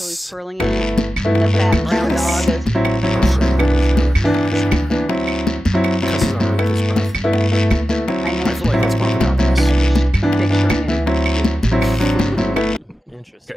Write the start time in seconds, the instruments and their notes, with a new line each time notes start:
0.60 upright bass G1, grand piano A3 B3 E4, high bongo, high conga, long guiro, claves
0.79 high conga
0.97 high bongo, high conga, short guiro
1.16 upright bass G2, short guiro, claves
1.25 grand piano A3 B3 E4
1.35 high bongo, high conga, long guiro
1.54 grand piano A3 B3 E4, high conga
1.72 upright bass D2, high bongo, low bongo, high conga, short guiro, claves
1.91 grand piano A3 B3 E4, high conga, short guiro
2.10 grand piano F#3 C4 E4, high bongo, high conga, long guiro
2.29 high bongo, high conga, claves
2.48 high bongo, high conga, short guiro
2.66 upright bass A1, high bongo, high conga, short guiro
2.75 grand piano F#3 C4 E4
2.85 high bongo, high conga, long guiro, claves
3.03 grand piano F#3 C4 E4, high bongo, high conga
3.22 upright bass C2, high bongo, low bongo, high conga, short guiro
3.40 grand piano F#3 C4 E4, high conga, short guiro
3.58 grand piano E3 B3 D4, high bongo, high conga, long guiro, claves
3.79 high conga
3.97 high bongo, high conga, short guiro
4.15 upright bass G2, short guiro, claves
4.24 grand piano E3 B3 D4
4.34 high bongo, high conga, long guiro
4.52 grand piano E3 B3 D4, high conga
4.71 upright bass D2, high bongo, low bongo, high conga, short guiro, claves
4.90 grand piano E3 B3 D4, high conga, short guiro
5.09 grand piano F#3 C4 E4, high bongo, high conga, long guiro
5.28 high bongo, high conga, claves
5.47 high bongo, high conga, short guiro
5.65 upright bass F#2, high bongo, high conga, short guiro
5.74 grand piano F#3 C4 E4
5.84 high bongo, high conga, long guiro, claves
6.02 grand piano F#3 C4 E4, high bongo, high conga
6.21 upright bass G2, high bongo, low bongo, high conga, short guiro
6.39 grand piano F#3 C4 E4, high conga, short guiro
6.58 grand piano A3 B3 E4, high bongo, high conga, long guiro, claves
6.78 high conga
6.96 high bongo, high conga, short guiro
7.14 upright bass G2, short guiro, claves
7.24 grand piano A3 B3 E4
7.33 high bongo, high conga, long guiro
7.52 grand piano A3 B3 E4, high conga
7.71 upright bass D2, high bongo, low bongo, high conga, short guiro, claves
7.89 grand piano A3 B3 E4, high conga, short guiro
8.07 grand piano F#3 C4 E4, high bongo, high conga, long guiro
8.27 high bongo, high conga, claves
8.45 high bongo, high conga, short guiro
8.64 upright bass A1, high bongo, high conga, short guiro
8.73 grand piano F#3 C4 E4
8.83 high bongo, high conga, long guiro, claves
9.01 grand piano F#3 C4 E4, high bongo, high conga
9.20 upright bass C2, high bongo, low bongo, high conga, short guiro
9.38 grand piano F#3 C4 E4, high conga, short guiro
9.57 grand piano E3 B3 D4, high bongo, high conga, long guiro, claves
9.77 high conga
9.95 high bongo, high conga, short guiro
10.14 upright bass G2, short guiro, claves
10.22 grand piano E3 B3 D4
10.32 high bongo, high conga, long guiro
10.50 grand piano E3 B3 D4, high conga
10.70 upright bass D2, high bongo, low bongo, high conga, short guiro, claves
10.88 grand piano E3 B3 E4, high conga, short guiro
11.06 grand piano F#3 C4 E4, high bongo, high conga, long guiro
11.26 high bongo, high conga, claves
11.44 high bongo, high conga, short guiro
11.63 upright bass A1, high bongo, high conga, short guiro
11.71 grand piano F#3 C4 E4
11.82 high bongo, high conga, long guiro, claves
11.99 grand piano F#3 C4 D4, high bongo, high conga
12.19 upright bass G1, high bongo, low bongo, high conga, short guiro
12.37 grand piano F#3 C4 E4, high conga, short guiro
12.56 grand piano A3 B3 E4, high bongo, high conga, long guiro, claves